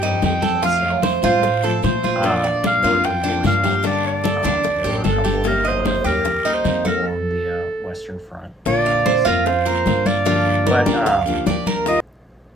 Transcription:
Already playing: upright bass G2, clarinet G5
0.02 steel-string acoustic guitar D#3 G3 C4 G4, cuban tres D#4, high bongo, high conga
0.22 upright bass F2, steel-string acoustic guitar D#3 G3 C4 G4, clarinet G5, high bongo, low bongo, high conga, short guiro
0.42 cuban tres A4, high bongo, high conga, short guiro
0.62 steel-string acoustic guitar C3 F3 A3 C4 F4, cuban tres F4, clarinet F5, high bongo, high conga, long guiro
0.83 high bongo, high conga
1.02 cuban tres C5, high bongo, high conga, short guiro
1.22 upright bass A2, steel-string acoustic guitar F3 A3 C4 F4, cuban tres F4, clarinet C5, high conga, short guiro
1.42 muted steel-string acoustic guitar stroke, high bongo, high conga, long guiro
1.63 steel-string acoustic guitar F3 A3 C4 F4, cuban tres A4, high bongo, high conga
1.82 upright bass A#2, steel-string acoustic guitar F3 A3 C4 F4, cuban tres C5, clarinet C5, high bongo, low bongo, high conga, short guiro
2.03 cuban tres F4, high bongo, high conga, short guiro
2.23 steel-string acoustic guitar F3 A#3 D4 F4, clarinet D5, high bongo, high conga, long guiro
2.44 cuban tres D5, high bongo, high conga
2.63 clarinet F5, high bongo, high conga, short guiro
2.83 upright bass F2, steel-string acoustic guitar A#3 D4 F4, cuban tres F4, high conga, short guiro
3.04 clarinet G5, muted steel-string acoustic guitar stroke, high bongo, high conga, long guiro
3.23 steel-string acoustic guitar A#3 D4 F4, cuban tres D4, high bongo, high conga
3.43 upright bass G2, steel-string acoustic guitar F3 A#3 D4 F4, clarinet F5, high bongo, low bongo, high conga, short guiro
3.63 cuban tres G4, high bongo, high conga, short guiro
3.83 steel-string acoustic guitar D3 G3 A#3 D4 A4, cuban tres D4, clarinet D5, high bongo, high conga, long guiro
4.04 clarinet D5, high bongo, high conga
4.24 cuban tres A4, high bongo, high conga, short guiro
4.43 upright bass D2, steel-string acoustic guitar G3 A#3 D4 A4, cuban tres D4, high conga, short guiro
4.63 muted steel-string acoustic guitar stroke, high bongo, high conga, long guiro
4.84 upright bass A1, steel-string acoustic guitar G3 A#3 D4 A4, cuban tres G4, high bongo, high conga
5.04 upright bass G1, steel-string acoustic guitar G3 A#3 D4 A4, cuban tres A4, clarinet A4, high bongo, low bongo, high conga, short guiro
5.24 cuban tres G4, high bongo, high conga, short guiro
5.44 steel-string acoustic guitar C3 G3 A#3 D#4 G4, clarinet A#4, high bongo, high conga, long guiro
5.65 clarinet C5, cuban tres D#5, high bongo, high conga
5.85 clarinet C5, high bongo, high conga, short guiro
6.04 upright bass D#2, steel-string acoustic guitar G3 A#3 D#4 G4, cuban tres G4, clarinet A#4, high conga, short guiro
6.24 muted steel-string acoustic guitar stroke, high bongo, high conga, long guiro
6.45 steel-string acoustic guitar G3 A#3 D#4 G4, cuban tres D#4, high bongo, high conga
6.54 clarinet C5
6.64 upright bass F2, steel-string acoustic guitar G3 A#3 D#4 G4, high bongo, low bongo, high conga, short guiro
6.85 cuban tres A4, clarinet A#4, high bongo, high conga, short guiro
7.06 clarinet A4
8.65 upright bass A#1, steel-string acoustic guitar D3 A#3 C4 F4, clarinet D5, high bongo, high conga, long guiro
8.86 cuban tres F5, high bongo, high conga
9.06 cuban tres C5, high bongo, high conga, short guiro
9.25 upright bass F2, steel-string acoustic guitar A#3 C4 F4, cuban tres F4, clarinet A#4, high conga, short guiro
9.46 clarinet C5, muted steel-string acoustic guitar stroke, high bongo, high conga, long guiro
9.66 steel-string acoustic guitar A#3 C4 F4, cuban tres A#4, high bongo, high conga
9.86 upright bass G2, steel-string acoustic guitar D3 A#3 C4 F4, high bongo, low bongo, high conga, short guiro
10.06 clarinet D5, cuban tres F5, high bongo, high conga, short guiro
10.25 steel-string acoustic guitar D3 F3 A#3 D4 G4, cuban tres F4, high bongo, high conga, long guiro
10.47 high bongo, high conga
10.66 cuban tres A#4, high bongo, high conga, short guiro
10.86 upright bass D2, steel-string acoustic guitar F3 A#3 D4 G4, high conga, short guiro
11.06 cuban tres F5, muted steel-string acoustic guitar stroke, high bongo, high conga, long guiro
11.26 steel-string acoustic guitar F3 A#3 D4 G4, high bongo, high conga
11.46 upright bass D#2, steel-string acoustic guitar F3 A#3 D4 G4, cuban tres D5, high bongo, low bongo, high conga, short guiro
11.66 cuban tres A#4, high bongo, high conga, short guiro
11.86 steel-string acoustic guitar D#3 G3 D#4 F4, clarinet D#5, high bongo, high conga, long guiro

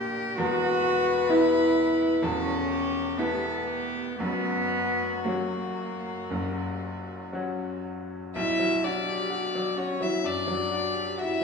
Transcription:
Already playing: grand piano A#1 A#2 A#3 D4 G4, cello G4, violin A#4
0.37 grand piano E1 E2, cello F#4, violin B4
1.29 grand piano B3 E4 G4, cello E4
2.22 grand piano E1 E2, cello C#4, violin A4
2.71 violin G4
3.17 cello B3, grand piano B3 E4 G4, violin A4
3.69 violin G4
4.19 grand piano F#1 F#2, cello B3, violin F#4
5.24 grand piano F#3 C#4 F#4, cello A#3
6.30 grand piano F#1 F#2
7.33 grand piano F#3 C#4 F#4
8.35 grand piano B1, cello E4, violin E5
8.59 grand piano F#3
8.84 cello D4, grand piano F#4, violin D5
9.07 grand piano G4
9.30 grand piano F#4
9.55 grand piano F#3
9.77 cello C#4, grand piano F#4, violin C#5
10.00 grand piano F#3, cello E4, violin E5
10.24 grand piano F#2, cello D4, violin D5
10.47 grand piano F#3
10.71 grand piano F#4
10.93 grand piano G4
11.18 cello E4, grand piano F#4, violin E5

